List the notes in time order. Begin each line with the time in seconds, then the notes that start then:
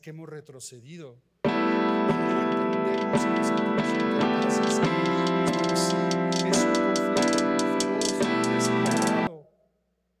1.44 G3 A3 B3, closed hi-hat
1.48 E4
1.68 closed hi-hat
1.89 closed hi-hat
2.09 G3 A3 B3 E4, closed hi-hat
2.15 closed hi-hat
2.21 closed hi-hat
2.26 closed hi-hat
2.31 closed hi-hat
2.52 closed hi-hat
2.73 closed hi-hat
2.94 closed hi-hat
2.98 closed hi-hat
3.01 closed hi-hat
3.13 G3 A3 B3, closed hi-hat
3.17 E4
3.36 closed hi-hat
3.57 closed hi-hat
3.78 G3 A3 B3 E4, closed hi-hat
3.84 closed hi-hat
3.89 closed hi-hat
3.95 closed hi-hat
4.00 closed hi-hat
4.19 G3 A3 B3, closed hi-hat
4.23 G4
4.42 closed hi-hat
4.63 closed hi-hat
4.67 closed hi-hat
4.70 closed hi-hat
4.82 F3 G3 C4, closed hi-hat
4.86 E4
5.06 closed hi-hat
5.27 closed hi-hat
5.47 F3 G3 C4 E4, closed hi-hat
5.53 closed hi-hat
5.59 closed hi-hat
5.64 closed hi-hat
5.69 closed hi-hat
5.90 closed hi-hat
6.11 closed hi-hat
6.32 closed hi-hat
6.36 closed hi-hat
6.39 closed hi-hat
6.52 G3 B3 D4 E4, closed hi-hat
6.75 closed hi-hat
6.96 closed hi-hat
7.16 G3 B3 D4 E4, closed hi-hat
7.22 closed hi-hat
7.28 closed hi-hat
7.33 closed hi-hat
7.38 closed hi-hat
7.59 closed hi-hat
7.80 closed hi-hat
8.01 closed hi-hat
8.05 closed hi-hat
8.09 closed hi-hat
8.20 B2 F3 G3 A3 B3 E4 G4, closed hi-hat
8.44 closed hi-hat
8.65 closed hi-hat
8.85 G3 A3 B3 E4, closed hi-hat
8.91 closed hi-hat
8.97 closed hi-hat
9.02 closed hi-hat
9.07 closed hi-hat